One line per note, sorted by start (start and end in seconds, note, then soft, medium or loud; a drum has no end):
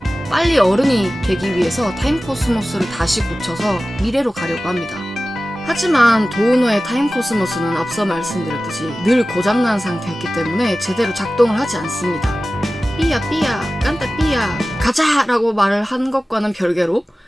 0.00 0.43 D3 medium
0.00 0.45 G3 medium
0.00 0.47 F4 soft
0.00 0.25 A4 soft
0.05 0.23 G1 medium
0.05 0.44 G2 medium
0.05 0.45 C4 medium
0.05 0.24 C5 medium
0.05 kick medium
0.05 snare soft
0.05 closed hi-hat medium
0.24 0.34 A1 medium
0.24 0.48 A4 soft
0.24 0.43 B4 medium
0.24 closed hi-hat medium
0.44 0.54 B1 loud
0.44 1.42 B2 medium
0.44 1.04 B3 medium
0.44 1.05 D4 medium
0.44 0.85 F4 medium
0.44 0.65 B4 medium
0.44 kick medium
0.44 closed hi-hat medium
0.48 0.65 A4 medium
0.64 0.73 B1 medium
0.64 0.75 G4 medium
0.64 0.83 A4 medium
0.64 closed hi-hat medium
0.75 1.23 A4 soft
0.84 1.10 B1 medium
0.84 1.62 F4 medium
0.84 1.04 B4 medium
0.84 snare loud
0.84 closed hi-hat medium
1.03 2.40 B3 medium
1.03 1.14 C4 soft
1.03 1.24 A4 medium
1.03 snare soft
1.03 closed hi-hat medium
1.14 1.43 A1 medium
1.14 1.42 D4 soft
1.23 2.20 A4 soft
1.23 1.43 C5 medium
1.23 kick medium
1.23 closed hi-hat medium
1.42 1.61 E2 medium
1.42 1.99 B2 medium
1.42 1.53 C4 soft
1.42 1.62 B4 medium
1.42 closed hi-hat medium
1.53 1.81 D4 soft
1.62 1.80 F2 medium
1.62 2.39 F4 soft
1.62 1.82 G4 medium
1.62 snare loud
1.62 closed hi-hat medium
1.81 2.00 B1 medium
1.81 1.91 C4 medium
1.81 2.02 A4 medium
1.81 closed hi-hat medium
1.91 2.00 D4 soft
2.00 2.11 D2 medium
2.00 2.38 B2 medium
2.00 2.39 D4 medium
2.00 2.22 B4 medium
2.00 kick medium
2.00 closed hi-hat medium
2.21 2.40 A1 medium
2.21 2.39 A4 soft
2.21 2.42 A4 medium
2.21 closed hi-hat medium
2.41 2.59 E2 loud
2.41 3.38 B2 medium
2.41 3.00 D4 medium
2.41 2.61 B4 medium
2.41 kick medium
2.41 closed hi-hat medium
2.61 2.82 E2 medium
2.61 2.82 A4 medium
2.61 3.19 A4 medium
2.61 closed hi-hat medium
2.81 2.90 B2 medium
2.81 3.58 F4 medium
2.81 3.01 B4 medium
2.81 snare medium
2.81 closed hi-hat medium
2.99 3.18 A1 medium
2.99 3.96 B3 medium
2.99 3.10 C4 soft
2.99 3.20 A4 medium
2.99 kick medium
2.99 snare soft
2.99 closed hi-hat medium
3.10 3.38 D4 soft
3.20 3.38 B1 medium
3.20 3.30 G4 medium
3.20 3.40 C5 medium
3.20 kick medium
3.20 closed hi-hat medium
3.30 3.99 A4 soft
3.39 3.96 B2 medium
3.39 3.77 D4 soft
3.39 3.60 B4 medium
3.39 closed hi-hat medium
3.59 3.96 F4 soft
3.59 3.79 G4 medium
3.59 snare medium
3.59 closed hi-hat medium
3.70 3.96 B1 medium
3.77 3.88 C4 medium
3.77 3.99 A4 medium
3.77 closed hi-hat medium
3.88 3.98 D4 soft
3.99 kick medium
3.99 crash medium
4.37 6.34 G2 medium
4.37 4.47 C4 medium
4.37 4.57 G4 medium
4.47 5.16 D4 medium
4.57 4.95 F4 medium
4.57 4.77 B4 medium
4.77 4.97 D5 medium
4.77 5.56 D5 medium
4.96 6.93 G3 medium
4.96 5.36 F4 medium
4.96 5.16 B4 medium
5.16 5.26 C4 medium
5.16 5.36 G5 medium
5.26 6.34 D4 soft
5.36 5.95 D3 medium
5.36 5.75 F4 medium
5.36 5.55 B4 medium
5.55 5.75 G4 medium
5.55 6.74 B4 medium
5.75 6.32 F4 medium
5.75 5.95 B4 medium
5.94 6.15 C3 medium
5.94 6.14 D5 medium
6.14 6.34 D3 medium
6.14 6.33 B4 medium
6.33 7.91 E3 medium
6.33 7.14 D4 medium
6.33 6.53 G4 loud
6.53 6.94 G4 medium
6.53 6.72 B4 medium
6.72 7.52 B4 medium
6.72 6.92 D5 medium
6.92 8.89 G3 medium
6.92 7.33 G4 medium
6.92 7.12 B4 medium
7.12 7.92 D4 medium
7.12 7.32 G5 medium
7.33 7.92 B2 medium
7.33 7.43 E4 soft
7.33 7.52 B4 medium
7.43 7.72 G4 soft
7.52 7.71 G4 medium
7.52 8.33 B4 medium
7.72 7.82 E4 medium
7.72 7.91 B4 medium
7.82 8.11 G4 soft
7.91 8.28 E3 medium
7.91 8.01 C4 medium
7.91 8.11 D5 medium
8.01 8.30 D4 soft
8.11 8.33 G4 medium
8.11 8.31 B4 medium
8.30 9.86 A2 medium
8.30 9.07 C4 medium
8.30 8.50 G4 loud
8.50 8.59 E4 medium
8.50 8.69 B4 medium
8.59 8.89 G4 soft
8.69 9.47 B4 medium
8.69 8.89 D5 medium
8.89 10.29 A3 medium
8.89 8.99 E4 soft
8.89 9.09 B4 medium
8.99 9.27 G4 soft
9.08 9.87 C4 medium
9.08 9.28 G5 medium
9.28 10.24 E3 medium
9.28 9.68 G4 medium
9.28 9.48 B4 medium
9.47 9.68 G4 medium
9.47 10.50 B4 medium
9.67 10.07 G4 medium
9.67 9.87 B4 medium
9.87 10.25 A2 medium
9.87 10.27 C4 medium
9.87 10.07 D5 medium
10.07 10.46 G4 medium
10.07 10.27 B4 medium
10.26 11.83 G2 medium
10.26 11.05 D4 medium
10.26 10.46 G4 medium
10.46 10.86 F4 medium
10.46 10.66 B4 medium
10.65 10.85 D5 medium
10.65 11.45 D5 medium
10.85 12.82 G3 medium
10.85 11.25 F4 medium
10.85 11.05 B4 medium
11.04 11.83 D4 medium
11.04 11.25 G5 medium
11.24 12.21 D3 medium
11.24 11.63 F4 medium
11.24 11.45 B4 medium
11.45 11.65 G4 medium
11.45 12.47 B4 soft
11.64 12.03 F4 medium
11.64 11.84 B4 medium
11.84 12.22 G2 medium
11.84 11.94 C4 medium
11.84 12.03 D5 medium
11.94 12.22 D4 soft
12.04 12.21 F4 soft
12.04 12.24 B4 medium
12.23 12.41 G1 loud
12.23 13.81 G2 medium
12.23 13.01 D4 medium
12.23 12.43 G4 medium
12.23 kick loud
12.23 closed hi-hat medium
12.43 12.81 F4 medium
12.43 12.63 B4 medium
12.43 closed hi-hat medium
12.53 12.71 G1 loud
12.63 12.83 D5 medium
12.63 13.44 D5 medium
12.63 snare medium
12.63 closed hi-hat medium
12.74 12.82 G1 medium
12.82 14.22 G3 medium
12.82 13.22 F4 medium
12.82 13.02 B4 medium
12.82 kick medium
12.82 closed hi-hat medium
12.93 13.01 G1 medium
13.02 13.13 C4 medium
13.02 13.22 G5 medium
13.02 kick loud
13.02 snare soft
13.02 closed hi-hat loud
13.13 13.30 G1 medium
13.13 13.82 D4 soft
13.22 14.19 D3 medium
13.22 13.63 F4 medium
13.22 13.42 B4 medium
13.22 closed hi-hat medium
13.41 13.51 G1 medium
13.41 13.61 G4 medium
13.41 14.24 B4 medium
13.41 snare loud
13.41 closed hi-hat medium
13.61 13.79 G1 loud
13.61 14.01 F4 medium
13.61 13.81 B4 medium
13.61 snare soft
13.61 closed hi-hat medium
13.81 13.90 G1 medium
13.81 14.21 G2 medium
13.81 13.92 C4 medium
13.81 14.01 D5 medium
13.81 kick loud
13.81 closed hi-hat medium
13.92 14.21 D4 soft
14.01 14.10 B1 medium
14.01 14.19 F4 medium
14.01 14.21 B4 medium
14.01 closed hi-hat medium
14.21 14.52 E1 loud
14.21 14.88 E3 medium
14.21 14.79 G3 medium
14.21 14.88 D4 medium
14.21 14.40 G4 medium
14.21 14.61 B4 medium
14.21 kick medium
14.21 closed hi-hat medium
14.40 14.79 G4 medium
14.40 14.60 B4 medium
14.40 closed hi-hat medium
14.51 14.59 D2 medium
14.60 14.88 B4 medium
14.60 14.79 D5 medium
14.60 snare loud
14.60 closed hi-hat medium
14.70 14.79 B1 medium
14.79 14.88 G3 medium
14.79 14.88 G4 medium
14.79 14.88 B4 medium
14.79 kick medium
14.79 closed hi-hat medium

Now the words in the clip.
빨리 어른이 되기 위해서 타임코스모스를 다시 고쳐서 미래로 가려고 합니다. 하지만 도우너의 타임 코스모스는 앞서 말씀드렸듯이 늘 고장난 상태였기 때문에 제대로 작동을 하지 않습니다. 삐야 삐야 깐따 삐야 가자 라고 말을 한 것과는 별개로